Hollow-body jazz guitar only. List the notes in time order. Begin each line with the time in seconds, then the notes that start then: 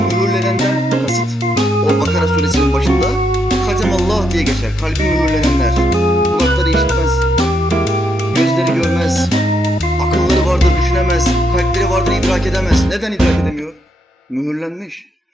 Already playing: C4
0.92 A#3 C#4 G#4 C5
1.89 A#3 C#4 G#4 C5
2.85 F#3 C4 F4
3.83 F#3 C4 F4
5.77 G#3 C4 F4
6.74 G#3 A#3 E4
7.71 G#3 A#3 E4
8.68 D#3 G#3 C4
10.12 D#3 G#3 C4
12.06 D#3 G#3 C4
12.71 D#3 G#3 C4
13.20 D#3 G#3 C4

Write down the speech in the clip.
mühürlenenden kasıt o Bakara suresinin başında Hatemallah diye geçer. Kalbi mühürlenenler. Kulakları işitmez. Gözleri görmez. Akılları vardır düşünemez. Kalpleri vardır idrak edemez. Neden idrak edemiyor? Mühürlenmiş.